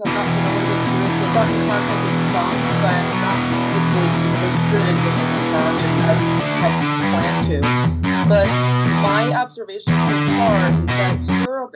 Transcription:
\new Staff \with { instrumentName = "Distorted electric guitar" } { \clef bass \time 4/4 \key d \mixolydian \tempo 4 = 146 <e, b, e>8 <e, b, e>8 <e, b, e>8 <e, b, e>8 <e, b, e>8 <e, b, e>8 <e, b, e>8 <e, b, e>8 | <e, b, e>8 <e, b, e>8 <e, b, e>8 <e, b, e>8 <e, b, e>8 <e, b, e>8 <e, b, e>8 <b, fis b>8 | <e, b, e>8 <e, b, e>8 <e, b, e>8 <e, b, e>8 <e, b, e>8 <e, b, e>8 <e, b, e>8 <e, b, e>8 | <e, b, e>8 <e, b, e>8 <e, b, e>8 <e, b, e>8 <e, b, e>8 <e, b, e>8 <e, b, e>8 <d a d'>8 |
e,8 d8 g,8 e,8 e,8 b,8 e,8 fis,8 | e,8 b,4 e,8 d8 r4. | e,8 d8 g,8 e,8 e,8 b,8 e,8 fis,8 | }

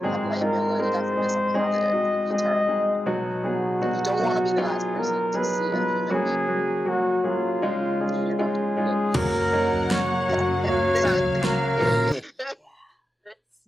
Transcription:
<<
  \new Staff \with { instrumentName = "Violin section" } { \time 4/4 \key fis \major \tempo 4 = 79 r1 | r1 | r1 | fis''2 eis''2 | }
  \new Staff \with { instrumentName = "Flugelhorn" } { \time 4/4 \key fis \major r8 ais'8 bis'4 dis''4 dis''4 | r8 fis'4. gis'8 ais'8 b'4 | gis'4 fis'8 eis'4. gis'4 | ais'4 cis''4 cis''4 ais'4 | }
  \new Staff \with { instrumentName = "Grand piano" } { \time 4/4 \key fis \major <gis bis dis' gis'>8 <gis bis dis' eis'>8 <gis bis dis' ais'>8 <gis bis dis' gis'>8 <gis bis dis' gis'>8 <gis bis dis' fis'>8 <gis bis dis' gis'>8 <gis bis dis' gis'>8 | <fis b dis' fis'>8 <fis b dis' gis'>8 <fis b dis' fis'>8 <fis b dis' fis'>8 <fis b dis' eis'>8 <fis b dis' eis'>8 <fis b dis' gis'>8 <fis b dis' eis'>8 | <fis ais cis' fis'>8 <fis ais cis' fis'>8 <fis ais cis' fis'>8 <fis ais cis' gis'>8 <gis cis' dis' eis'>8 <gis cis' dis' gis'>8 <gis cis' dis' eis'>8 <gis cis' dis' eis'>8 | <fis ais cis' fis'>8 <fis ais cis' dis'>8 <fis ais cis' dis'>8 <fis ais cis' fis'>8 <fis ais cis' fis'>8 <fis ais cis' fis'>8 <fis ais cis' fis'>8 <fis ais cis' eis'>8 | }
  \new Staff \with { instrumentName = "Grand piano" } { \clef bass \time 4/4 \key fis \major <gis, dis>1 | b,1 | cis2 cis2 | cis4. r2 r8 | }
  \new Staff \with { instrumentName = "String section" } { \clef bass \time 4/4 \key fis \major r1 | r1 | r1 | <cis fis ais>1 | }
  \new Staff \with { instrumentName = "Fingered electric bass" } { \clef bass \time 4/4 \key fis \major r1 | r1 | r1 | fis,,4. fis,,4 cis,4 ais,,8 | }
  \new DrumStaff \with { instrumentName = "Drums" } \drummode { \time 4/4 r4 r4 r4 r4 | r4 r4 r4 r4 | r4 r4 r4 r4 | <cymc bd tomfh>8. tomfh16 sn4 tomfh8 bd16 tomfh16 sn4 | }
>>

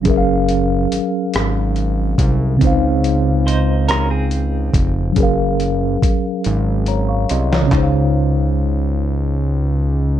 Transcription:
<<
  \new Staff \with { instrumentName = "Tine electric piano" } { \time 6/8 \key des \major \tempo 4. = 47 << { r2. | r2. | r2 <des'' bes''>16 <f'' des'''>16 <ees'' c'''>16 <des'' bes''>16~ | <des'' bes''>16 r2 r8. | } \\ { <ges des' aes' bes' fes'' f''>2. | <des c' ees' c'' f''>2. | <ges des' aes' bes' f''>2. | <des des' ees' c'' f''>2. | } >> }
  \new Staff \with { instrumentName = "Clean electric guitar" } { \time 6/8 \key des \major r2. | r4 <ees' c''>8 <des' bes'>16 <c' aes'>4~ <c' aes'>16 | r2. | r2. | }
  \new Staff \with { instrumentName = "Analog synth bass" } { \clef bass \time 6/8 \key des \major ges,,4 aes,,8 aes,,4 c,8 | des,2~ des,8 f,,8 | ges,,4 aes,,8 aes,,4 c,8 | des,2. | }
  \new DrumStaff \with { instrumentName = "Drums" } \drummode { \time 6/8 <hh bd>8 hh8 hh8 <hh ss>8 hh8 <hh bd>8 | <hh bd>8 hh8 hh8 <hh ss>8 hh8 <hh bd>8 | <hh bd>8 hh8 <hh bd>8 hh8 hh8 hh16 sn16 | <hc bd>4. r4. | }
>>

